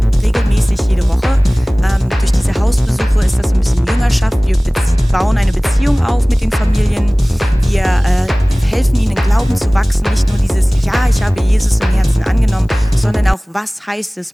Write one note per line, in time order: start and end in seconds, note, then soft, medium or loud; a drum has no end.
0.02 0.09 A2 medium
0.02 closed hi-hat medium
0.02 shaker soft
0.13 0.20 E1 medium
0.13 open hi-hat loud
0.13 mid tom medium
0.13 shaker medium
0.24 0.31 A1 medium
0.24 closed hi-hat medium
0.24 shaker soft
0.35 kick loud
0.35 clap loud
0.35 closed hi-hat medium
0.35 shaker soft
0.46 0.53 B1 medium
0.46 closed hi-hat medium
0.46 mid tom medium
0.46 shaker soft
0.57 0.64 A1 loud
0.57 open hi-hat loud
0.57 mid tom medium
0.57 shaker medium
0.68 0.75 A1 loud
0.68 closed hi-hat soft
0.68 shaker soft
0.79 kick loud
0.79 closed hi-hat medium
0.79 shaker soft
0.90 0.97 B1 medium
0.90 closed hi-hat medium
0.90 shaker soft
1.01 1.08 B1 loud
1.01 open hi-hat loud
1.01 shaker medium
1.12 1.19 B1 medium
1.12 closed hi-hat medium
1.12 shaker soft
1.23 kick loud
1.23 clap loud
1.23 closed hi-hat medium
1.23 shaker soft
1.34 1.42 F#1 medium
1.34 closed hi-hat medium
1.34 shaker soft
1.45 1.53 B1 loud
1.45 open hi-hat loud
1.45 mid tom medium
1.45 shaker medium
1.56 1.64 B1 medium
1.56 closed hi-hat medium
1.56 shaker soft
1.67 kick loud
1.67 closed hi-hat medium
1.67 shaker soft
1.78 1.86 B1 medium
1.78 closed hi-hat medium
1.78 mid tom medium
1.78 shaker soft
1.89 1.97 B1 loud
1.89 open hi-hat loud
1.89 shaker medium
2.00 2.08 B1 medium
2.00 closed hi-hat medium
2.00 shaker soft
2.11 kick loud
2.11 clap loud
2.11 closed hi-hat medium
2.11 shaker soft
2.23 2.30 B1 medium
2.23 closed hi-hat medium
2.23 shaker soft
2.33 2.41 B1 loud
2.33 open hi-hat loud
2.33 mid tom medium
2.33 shaker medium
2.45 2.52 F#1 medium
2.45 closed hi-hat medium
2.45 shaker soft
2.56 kick loud
2.56 closed hi-hat medium
2.56 shaker soft
2.66 2.74 B1 medium
2.66 closed hi-hat medium
2.66 shaker soft
2.78 2.85 B1 loud
2.78 open hi-hat loud
2.78 shaker medium
2.89 2.96 B1 loud
2.89 closed hi-hat medium
2.89 shaker soft
3.00 kick loud
3.00 clap loud
3.00 closed hi-hat medium
3.00 shaker soft
3.11 3.18 F#1 medium
3.11 closed hi-hat medium
3.11 shaker soft
3.22 3.29 B1 loud
3.22 open hi-hat loud
3.22 mid tom medium
3.22 shaker medium
3.33 3.40 B1 medium
3.33 closed hi-hat medium
3.33 shaker soft
3.44 kick loud
3.44 closed hi-hat medium
3.44 shaker soft
3.55 3.62 B1 medium
3.55 closed hi-hat medium
3.55 shaker soft
3.66 3.73 B1 loud
3.66 open hi-hat loud
3.66 mid tom medium
3.66 shaker medium
3.77 3.84 B1 medium
3.77 closed hi-hat medium
3.77 shaker soft
3.88 kick loud
3.88 clap loud
3.88 closed hi-hat loud
3.88 shaker soft
3.99 4.06 B1 medium
3.99 closed hi-hat medium
3.99 mid tom medium
3.99 shaker soft
4.10 4.17 B1 loud
4.10 open hi-hat loud
4.10 mid tom medium
4.10 shaker medium
4.21 4.28 F#1 medium
4.21 closed hi-hat medium
4.21 shaker soft
4.32 kick loud
4.32 closed hi-hat loud
4.32 shaker soft
4.43 4.50 E1 medium
4.43 closed hi-hat medium
4.43 shaker soft
4.54 4.61 E1 loud
4.54 open hi-hat loud
4.54 shaker medium
4.65 4.72 E1 medium
4.65 closed hi-hat medium
4.65 shaker soft
4.76 kick loud
4.76 clap loud
4.76 closed hi-hat loud
4.76 shaker soft
4.87 4.95 E2 medium
4.87 closed hi-hat medium
4.87 shaker soft
4.98 5.06 E1 loud
4.98 open hi-hat loud
4.98 mid tom medium
4.98 shaker medium
5.09 5.17 E1 medium
5.09 closed hi-hat medium
5.09 shaker soft
5.20 kick loud
5.20 closed hi-hat medium
5.20 shaker soft
5.31 5.39 E1 medium
5.31 closed hi-hat medium
5.31 mid tom medium
5.31 shaker soft
5.42 5.50 E1 loud
5.42 open hi-hat loud
5.42 shaker medium
5.53 5.61 E1 medium
5.53 closed hi-hat medium
5.53 shaker soft
5.64 kick loud
5.64 clap loud
5.64 closed hi-hat loud
5.64 shaker soft
5.75 5.83 E1 medium
5.75 closed hi-hat medium
5.75 shaker soft
5.87 5.94 E1 loud
5.87 open hi-hat loud
5.87 mid tom medium
5.87 shaker medium
5.97 6.05 E2 loud
5.97 closed hi-hat medium
5.97 shaker soft
6.09 kick loud
6.09 closed hi-hat loud
6.09 shaker soft
6.20 6.27 E1 medium
6.20 closed hi-hat medium
6.20 shaker soft
6.31 6.38 E1 loud
6.31 open hi-hat loud
6.31 shaker medium
6.42 6.49 E1 medium
6.42 closed hi-hat medium
6.42 shaker soft
6.53 kick loud
6.53 clap loud
6.53 closed hi-hat loud
6.53 shaker soft
6.64 6.71 E2 medium
6.64 closed hi-hat medium
6.64 shaker soft
6.75 6.82 E1 loud
6.75 open hi-hat loud
6.75 mid tom medium
6.75 shaker medium
6.86 6.93 E1 medium
6.86 closed hi-hat medium
6.86 shaker soft
6.97 kick loud
6.97 closed hi-hat loud
6.97 shaker soft
7.08 7.15 E1 medium
7.08 closed hi-hat medium
7.08 shaker soft
7.19 7.26 E1 loud
7.19 open hi-hat loud
7.19 mid tom medium
7.19 shaker medium
7.30 7.37 E1 medium
7.30 closed hi-hat medium
7.30 shaker soft
7.41 kick loud
7.41 clap loud
7.41 closed hi-hat loud
7.41 shaker soft
7.52 7.59 D1 medium
7.52 closed hi-hat medium
7.52 mid tom medium
7.52 shaker soft
7.63 7.70 E1 loud
7.63 open hi-hat loud
7.63 mid tom medium
7.63 shaker medium
7.74 7.81 D1 loud
7.74 closed hi-hat medium
7.74 shaker soft
7.85 kick loud
7.85 closed hi-hat medium
7.85 crash medium
7.85 shaker soft
7.96 8.03 F#1 medium
7.96 closed hi-hat medium
7.96 shaker soft
8.07 8.14 F#1 loud
8.07 open hi-hat loud
8.07 shaker medium
8.18 8.25 F#1 medium
8.18 closed hi-hat medium
8.18 shaker soft
8.29 kick loud
8.29 clap loud
8.29 closed hi-hat medium
8.29 shaker soft
8.40 8.47 F#2 medium
8.40 closed hi-hat medium
8.40 shaker soft
8.51 8.58 F#1 loud
8.51 open hi-hat loud
8.51 mid tom medium
8.51 shaker medium
8.62 8.69 F#1 medium
8.62 closed hi-hat medium
8.62 shaker soft
8.73 kick loud
8.73 closed hi-hat loud
8.73 shaker soft
8.84 8.91 F#1 medium
8.84 closed hi-hat medium
8.84 mid tom medium
8.84 shaker soft
8.95 9.03 F#1 loud
8.95 open hi-hat loud
8.95 shaker medium
9.06 9.14 F#1 medium
9.06 closed hi-hat medium
9.06 shaker soft
9.17 kick loud
9.17 clap loud
9.17 closed hi-hat loud
9.17 shaker soft
9.28 9.36 F#1 medium
9.28 closed hi-hat medium
9.28 shaker soft
9.39 9.47 F#1 loud
9.39 open hi-hat loud
9.39 mid tom medium
9.39 shaker medium
9.50 9.58 F#2 loud
9.50 closed hi-hat medium
9.50 shaker soft
9.61 kick loud
9.61 closed hi-hat medium
9.61 shaker soft
9.72 9.80 F#1 medium
9.72 closed hi-hat medium
9.72 shaker soft
9.83 9.91 F#1 loud
9.83 open hi-hat loud
9.83 shaker medium
9.94 10.02 F#1 medium
9.94 closed hi-hat medium
9.94 shaker soft
10.05 kick loud
10.05 clap loud
10.05 closed hi-hat medium
10.05 shaker soft
10.16 10.24 F#2 medium
10.16 closed hi-hat medium
10.16 shaker soft
10.28 10.35 F#1 loud
10.28 open hi-hat loud
10.28 mid tom medium
10.28 shaker medium
10.39 10.46 F#1 medium
10.39 closed hi-hat medium
10.39 shaker soft
10.50 kick loud
10.50 closed hi-hat medium
10.50 shaker soft
10.61 10.68 F#1 medium
10.61 closed hi-hat medium
10.61 shaker soft
10.72 10.79 F#1 loud
10.72 open hi-hat loud
10.72 mid tom medium
10.72 shaker medium
10.83 10.90 F#1 medium
10.83 closed hi-hat medium
10.83 shaker soft
10.94 kick loud
10.94 clap loud
10.94 closed hi-hat medium
10.94 shaker soft
11.05 11.12 F#1 medium
11.05 closed hi-hat medium
11.05 mid tom medium
11.05 shaker soft
11.16 11.23 F#1 loud
11.16 open hi-hat loud
11.16 mid tom medium
11.16 shaker medium
11.27 11.34 F#2 loud
11.27 closed hi-hat medium
11.27 shaker soft
11.38 kick loud
11.38 closed hi-hat medium
11.38 shaker soft
11.49 11.56 A1 medium
11.49 closed hi-hat medium
11.49 shaker soft
11.60 11.67 A1 loud
11.60 open hi-hat loud
11.60 shaker medium
11.71 11.78 A1 loud
11.71 closed hi-hat medium
11.71 shaker soft
11.82 kick loud
11.82 clap loud
11.82 closed hi-hat medium
11.82 shaker soft
11.93 12.00 A2 medium
11.93 closed hi-hat medium
11.93 shaker soft
12.04 12.11 A1 loud
12.04 open hi-hat loud
12.04 mid tom medium
12.04 shaker medium
12.15 12.22 A1 medium
12.15 closed hi-hat medium
12.15 shaker soft
12.26 kick loud
12.26 closed hi-hat medium
12.26 shaker soft
12.37 12.45 A1 medium
12.37 closed hi-hat medium
12.37 mid tom medium
12.37 shaker soft
12.48 12.56 A1 loud
12.48 open hi-hat loud
12.48 shaker medium
12.59 12.67 A1 medium
12.59 closed hi-hat medium
12.59 shaker soft
12.70 kick loud
12.70 clap loud
12.70 closed hi-hat medium
12.70 shaker soft
12.81 12.89 A1 medium
12.81 closed hi-hat medium
12.81 shaker soft
12.92 13.00 A1 loud
12.92 open hi-hat loud
12.92 mid tom medium
12.92 shaker medium
13.03 13.11 A2 loud
13.03 closed hi-hat medium
13.03 shaker soft
13.14 kick loud
13.14 closed hi-hat medium
13.14 shaker soft
13.25 13.33 A1 medium
13.25 closed hi-hat medium
13.25 shaker soft